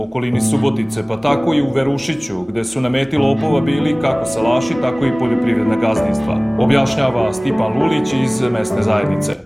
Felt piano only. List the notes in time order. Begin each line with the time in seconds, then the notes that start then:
0.33 A2
1.28 B3 E4 C#5
3.16 A2
3.48 E3
3.79 B3
4.10 C#5 E5
4.41 E4
4.73 B3
5.04 E4
5.34 B3
5.66 E4
5.96 D2 D5
6.28 A2
6.58 A3
6.89 E5
7.19 F#4
7.50 A3
7.80 F#4 A4
8.10 A3
8.41 F#4
8.70 G2
9.03 D3